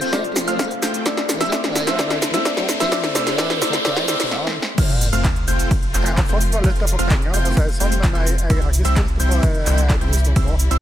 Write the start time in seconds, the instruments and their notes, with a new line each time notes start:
Already playing: string section C3 A3 F4 C5, supersaw synth A3 C4 F4 C5 G5, grand piano A3 C4 F4 C5 G6, riser
0.01 closed hi-hat, cabasa
0.12 grand piano A3 C4 F4 C5 F6, supersaw synth A3 C4 F4 C5, synth pluck D5, kick, snare, open hi-hat, cabasa
0.24 closed hi-hat, cabasa
0.36 snare, open hi-hat, cabasa
0.47 grand piano A3 C4 F4 C5 F6, supersaw synth A3 C4 F4 C5 F5, synth pluck F5, closed hi-hat, cabasa
0.59 synth pluck F5, kick, snare, closed hi-hat, cabasa
0.71 closed hi-hat, cabasa
0.82 supersaw synth A3 C4 F4 C5 G5, grand piano G6, snare, open hi-hat, cabasa
0.94 closed hi-hat, cabasa
1.05 string section C3 E4 C5, grand piano A3 C4 E4 C5 E6, synth pluck D5, kick, snare, closed hi-hat, cabasa
1.17 snare, closed hi-hat, cabasa
1.29 snare, open hi-hat, cabasa
1.39 grand piano A3 C4 E4 C5 E6, supersaw synth A3 C4 E4 C5 E5, synth pluck E5, snare, closed hi-hat, cabasa
1.52 grand piano A3 C4 E4 C5, supersaw synth A3 C4 E4 C5 E5, synth pluck D5, kick, snare, closed hi-hat, cabasa
1.64 snare, closed hi-hat, cabasa
1.76 snare, open hi-hat, cabasa
1.86 grand piano A3 C4 E4 C5 E6, supersaw synth A3 C4 E4 C5 E5, synth pluck E5, snare, closed hi-hat, cabasa
1.98 grand piano A3 C4 E4 C5 E6, supersaw synth A3 C4 E4 C5 E5, synth pluck D5, kick, snare, closed hi-hat, cabasa
2.10 snare, closed hi-hat, cabasa
2.22 snare, open hi-hat, cabasa
2.32 grand piano A3 C4 E4 C5 E6, supersaw synth A3 C4 E4 C5 E5, synth pluck E5, snare, closed hi-hat, cabasa
2.45 grand piano A3 C4 E4 C5, supersaw synth A3 C4 E4 C5 E5, synth pluck D5, kick, snare, closed hi-hat, cabasa
2.57 snare, closed hi-hat, cabasa
2.69 snare, open hi-hat, cabasa
2.79 grand piano A3 C4 E4 C5 E6, supersaw synth A3 C4 E4 C5 E5, synth pluck E5, snare, closed hi-hat, cabasa
2.91 grand piano A3 C4 E4 C5 E6, supersaw synth C4 C5, synth pluck D5, kick, snare, closed hi-hat, cabasa
3.04 snare, closed hi-hat, cabasa
3.15 grand piano A3 C4 E4 C5 E6, supersaw synth A3 C4 E4 C5 E5, synth pluck D5, snare, open hi-hat, cabasa
3.27 snare, closed hi-hat, cabasa
3.38 grand piano A3 C4 E4 C5 E6, supersaw synth A3 C4 E4 C5 E5, synth pluck D5, kick, snare, closed hi-hat, cabasa
3.50 snare, closed hi-hat, cabasa
3.61 grand piano A3 C4 E4 C5 E6, supersaw synth A3 C4 E4 C5 E5, synth pluck D5, snare, open hi-hat, cabasa
3.73 snare, closed hi-hat, cabasa
3.84 grand piano A3 C4 E4 C5 E6, supersaw synth A3 C4 E4 C5 E5, synth pluck D5, kick, snare, open hi-hat, cabasa
3.97 snare, closed hi-hat, cabasa
4.08 grand piano A3 C4 E4 C5 E6, supersaw synth A3 C4 E4 C5 E5, synth pluck D5, snare, open hi-hat, cabasa
4.20 snare, closed hi-hat, cabasa
4.31 snare
4.47 snare
4.62 snare
4.78 sub bass F1, string section C3 F3 A3 F4, supersaw synth A3 C4 F4 C5 F5, grand piano F6, kick, closed hi-hat, crash, ride, sub drop, cabasa
4.90 closed hi-hat
5.01 open hi-hat, cabasa
5.13 sub bass F1, supersaw synth A3 C4 F4 C5 F5, grand piano F6, closed hi-hat, cabasa
5.24 kick, clap, closed hi-hat, ride, cabasa
5.36 closed hi-hat
5.48 sub bass F1, supersaw synth A3 C4 F4 C5 G5, grand piano G6, open hi-hat, cabasa
5.59 closed hi-hat, cabasa
5.71 kick, closed hi-hat, ride, cabasa
5.83 closed hi-hat
5.94 sub bass F1, supersaw synth A3 C4 F4 C5 G5, grand piano G6, clap, open hi-hat, cabasa
6.06 closed hi-hat, cabasa
6.17 kick, clap, closed hi-hat, ride, cabasa
6.29 sub bass F1, supersaw synth A3 C4 F4 C5 G5, grand piano G6, closed hi-hat
6.41 open hi-hat, cabasa
6.52 closed hi-hat, cabasa
6.64 sub bass F1, supersaw synth A3 C4 F4 C5 F5, grand piano F6, kick, closed hi-hat, ride, cabasa
6.76 closed hi-hat
6.87 open hi-hat, cabasa
6.99 sub bass F1, supersaw synth A3 C4 F4 C5 F5, grand piano F6, closed hi-hat, cabasa
7.10 kick, clap, closed hi-hat, ride, cabasa
7.22 closed hi-hat
7.34 sub bass F1, supersaw synth A3 C4 F4 C5 G5, grand piano G6, open hi-hat, cabasa
7.45 closed hi-hat, cabasa
7.57 kick, open hi-hat, ride, cabasa
7.69 closed hi-hat
7.80 sub bass F1, supersaw synth A3 C4 F4 C5 G5, grand piano G6, open hi-hat, cabasa
7.92 closed hi-hat, cabasa
8.03 kick, clap, closed hi-hat, ride, cabasa
8.15 sub bass F1, supersaw synth A3 C4 F4 C5 G5, grand piano G6, closed hi-hat
8.27 open hi-hat, cabasa
8.38 closed hi-hat, cabasa
8.50 sub bass C2, string section E3 G3 E4, supersaw synth G3 C4 E4 C5 E5, grand piano E6, kick, closed hi-hat, ride, cabasa
8.62 closed hi-hat
8.73 open hi-hat, cabasa
8.85 sub bass C2, supersaw synth G3 C4 E4 C5 E5, grand piano E6, closed hi-hat, cabasa
8.96 kick, clap, closed hi-hat, ride, cabasa
9.08 closed hi-hat
9.20 sub bass C2, supersaw synth G3 C4 E4 C5 G5, grand piano G6, open hi-hat, cabasa
9.31 closed hi-hat, cabasa
9.43 kick, closed hi-hat, ride, cabasa
9.55 closed hi-hat
9.66 sub bass C2, supersaw synth G3 C4 E4 C5 G5, grand piano G6, clap, open hi-hat, cabasa
9.78 closed hi-hat, cabasa
9.89 kick, clap, closed hi-hat, ride, cabasa
10.01 sub bass C2, supersaw synth G3 C4 E4 C5 G5, grand piano G6, closed hi-hat
10.13 open hi-hat, cabasa
10.24 closed hi-hat, cabasa
10.36 sub bass C2, supersaw synth G3 C4 E4 C5 E5, grand piano E6, kick, closed hi-hat, ride, cabasa
10.48 closed hi-hat
10.59 open hi-hat, cabasa
10.71 sub bass C2, supersaw synth G3 C4 E4 C5 E5, grand piano E6, closed hi-hat, cabasa